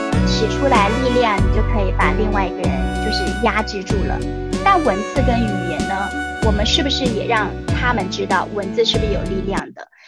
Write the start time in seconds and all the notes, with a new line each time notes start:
Already playing: A3 C#4 E4 A4 C#5
0.11 B1 B2 F#3 D4 F#4 B4, kick, open hi-hat
0.73 F#3 D4 F#4 A4 B4 C#5 D5, snare, open hi-hat
0.78 B4
0.94 D5
0.98 B4
1.07 D4 F#4 B4
1.38 F#1, kick, open hi-hat
1.69 B5
2.00 F#3 D4 F#4 B4 D5 A5, open hi-hat
2.17 G5
2.31 D4 F#4 B4 F#5
2.63 B1 B2 F#3 D4 F#4 B4 F#5, kick, closed hi-hat
2.94 D4 F#4 B4, closed hi-hat
3.27 snare, closed hi-hat
3.59 closed hi-hat
3.88 F#1 B2 F#3 D4 F#4 B4, kick, closed hi-hat
4.20 D4 F#4 B4, closed hi-hat
4.51 F#3 D4 F#4 B4 D5, snare, closed hi-hat
4.83 D4 F#4 B4, closed hi-hat
4.96 C#5
5.15 B1 B2 F#3 D4 F#4 B4 F#5, kick, closed hi-hat
5.46 D4 F#4 B4, closed hi-hat
5.79 D2, snare, closed hi-hat
6.10 D4 F#4 B4, closed hi-hat
6.42 C#2 B2 F#3 D4 F#4 B4, kick, closed hi-hat
6.73 D4 F#4 B4, closed hi-hat
7.04 B1 F#3 D4 F#4 B4, snare, closed hi-hat
7.36 D4 F#4 B4, closed hi-hat
7.68 A1 A2 D3 E3 A3 E4 A4, kick, closed hi-hat
8.00 E3 A3 E4 A4, closed hi-hat
8.31 snare, closed hi-hat
8.62 E3 A3 E4 A4, closed hi-hat
8.93 E1 A2 D3 E3 A3 E4 A4, kick, closed hi-hat
9.25 E3 A3 E4 A4, closed hi-hat
9.56 E3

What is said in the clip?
使出来力量，你就可以把另外一个人就是压制住了。但文字跟语言呢？我们是不是也让他们知道文字是不是有力量的？